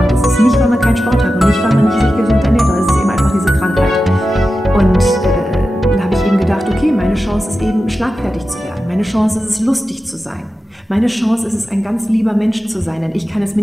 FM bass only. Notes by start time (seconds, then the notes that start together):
0.09 B1
0.24 B1
0.53 B1
0.82 B1
1.12 B1
1.41 C#2
1.71 C#3
2.00 C#2
2.30 C#2
2.44 C#2
2.59 C#2
2.88 C#2
3.18 C#2
3.47 C#2
3.77 F#1
4.06 F#2
4.36 F#1
4.65 F#1
4.79 F#1
4.94 F#1
5.24 F#1
5.53 F#1
5.83 F#1
6.12 E1
6.42 E2
6.71 E1
7.00 E1
7.15 E1
7.30 E1
7.59 E1
7.88 E1
8.18 B1
8.77 B2
9.06 B1
9.35 B1
9.50 B1
9.65 B1
9.94 B1
10.24 B1
10.53 B1